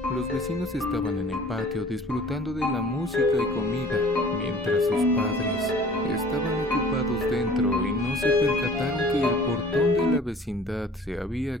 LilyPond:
<<
  \new Staff \with { instrumentName = "Celesta" } { \time 5/4 \key f \lydian \tempo 4 = 118 r1 r4 | g''2 r2. | r2 a''2 r4 | r4 d''2 r2 | }
  \new Staff \with { instrumentName = "Violin" } { \time 5/4 \key f \lydian c''2~ c''8 r2 r8 | r4 b'8 c''4. d''4. e''8~ | e''2~ e''8 r2 r8 | r8 aes''4. f''4 d''4 e''4 | }
  \new Staff \with { instrumentName = "String section" } { \time 5/4 \key f \lydian r1 r4 | <f d' aes'>1~ <f d' aes'>4 | <a c' g' b'>1~ <a c' g' b'>4 | <f aes'>1~ <f aes'>4 | }
  \new Staff \with { instrumentName = "Marimba" } { \time 5/4 \key f \lydian c'8 a'4 d'8 a'8 c'8 a'4 c'4 | c'4 aes'8 c'4 aes'8 c'4 aes'8 b8 | c'4 a'8 c'4 a'8 c'4 a'8 b8 | c'4 aes'8 c'4 aes'8 c'4 aes'8 b8 | }
>>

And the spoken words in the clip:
Los vecinos estaban en el patio disfrutando de la música y comida, mientras sus padres estaban ocupados dentro y no se percataron que el portón de la vecindad se había